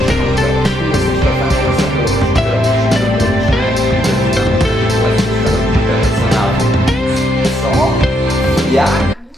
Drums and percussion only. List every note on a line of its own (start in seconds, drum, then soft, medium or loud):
0.08 kick loud
0.08 floor tom loud
0.08 tambourine medium
0.37 tambourine medium
0.65 snare loud
0.65 tambourine medium
0.94 floor tom medium
0.94 tambourine medium
1.22 kick medium
1.22 floor tom medium
1.50 kick medium
1.50 tambourine medium
1.65 floor tom medium
1.78 snare loud
1.78 tambourine medium
2.07 tambourine medium
2.21 floor tom medium
2.35 kick loud
2.35 floor tom loud
2.35 tambourine medium
2.64 tambourine medium
2.91 snare loud
2.91 tambourine medium
3.20 floor tom medium
3.20 tambourine medium
3.48 kick loud
3.48 floor tom medium
3.76 tambourine medium
3.90 floor tom medium
4.04 snare medium
4.04 tambourine loud
4.33 tambourine medium
4.47 floor tom medium
4.61 kick medium
4.61 floor tom loud
4.61 tambourine medium
4.90 tambourine medium
5.18 snare loud
5.18 tambourine medium
5.46 floor tom medium
5.46 tambourine medium
5.75 kick medium
5.75 floor tom medium
6.03 kick medium
6.03 tambourine medium
6.17 floor tom medium
6.31 snare loud
6.31 tambourine medium
6.60 tambourine medium
6.74 floor tom medium
6.88 kick loud
6.88 floor tom loud
6.88 tambourine medium
7.16 tambourine medium
7.45 snare loud
7.45 tambourine medium
7.73 floor tom medium
7.73 tambourine medium
8.01 kick loud
8.01 floor tom medium
8.30 tambourine medium
8.44 floor tom medium
8.57 snare loud
8.57 tambourine medium
8.86 tambourine medium
9.00 floor tom medium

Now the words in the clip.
Szymon Piotr. Ty jesteś teofanią eschatologiczną, która podtrzymuje ontologiczną intencjonalność naszych relacji podświadomych interpersonalnych. Co? Jak?